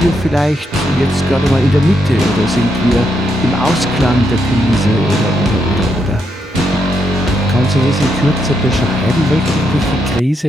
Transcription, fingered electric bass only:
0.01 0.35 B0 medium
0.74 1.42 F#1 medium
1.46 2.15 G1 loud
2.18 2.87 B0 medium
2.91 3.96 B0 medium
4.01 4.69 C1 medium
4.73 5.42 G1 medium
5.46 5.80 E1 medium
5.82 6.16 B0 medium
6.55 7.23 F#1 medium
7.28 7.96 G1 loud
8.00 8.69 B0 medium
8.74 9.78 B0 medium
9.82 10.20 C1 medium

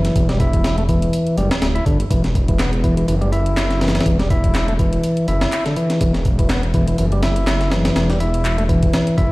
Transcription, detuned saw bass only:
0.16 1.07 E1 loud
1.38 1.51 F#1 loud
1.51 1.60 D1 soft
1.62 1.79 D1 medium
1.86 2.03 G1 medium
2.11 3.02 E1 loud
3.08 4.00 F#1 medium
4.06 4.97 E1 loud
5.28 5.45 F#1 loud
6.01 6.93 E1 loud
6.99 7.90 F#1 medium
7.96 8.88 E1 loud
9.18 9.31 F#1 loud

